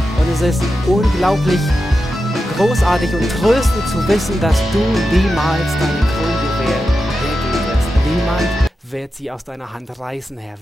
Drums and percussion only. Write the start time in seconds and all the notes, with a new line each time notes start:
0.18 kick, open hi-hat
0.40 open hi-hat
0.61 snare, open hi-hat
0.83 open hi-hat
1.04 kick, open hi-hat
1.27 open hi-hat
1.48 snare, open hi-hat
1.70 kick, open hi-hat
1.91 kick, open hi-hat
2.13 open hi-hat
2.24 snare
2.35 snare, open hi-hat
2.57 open hi-hat
2.78 kick, open hi-hat
3.01 open hi-hat
3.22 snare, open hi-hat
3.44 open hi-hat
3.65 kick, open hi-hat
3.87 open hi-hat
3.99 snare
4.09 snare, open hi-hat
4.31 snare
4.41 floor tom
4.51 kick, crash
4.73 crash
4.94 snare, crash
5.16 kick, crash
5.37 crash
5.58 crash
5.80 snare, crash
6.02 kick, crash
6.13 snare
6.23 crash
6.45 crash
6.66 snare, crash
6.88 kick, crash
7.10 crash
7.32 crash
7.53 snare, crash
7.74 kick, crash
7.86 snare
7.96 kick, crash
8.18 crash
8.39 snare, crash
8.60 kick, crash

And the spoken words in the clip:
Und es ist unglaublich, großartig und tröstend zu wissen, dass du niemals deine Kronjuwelen hergeben wirst. Niemand wird sie aus deiner Hand reißen, Herr.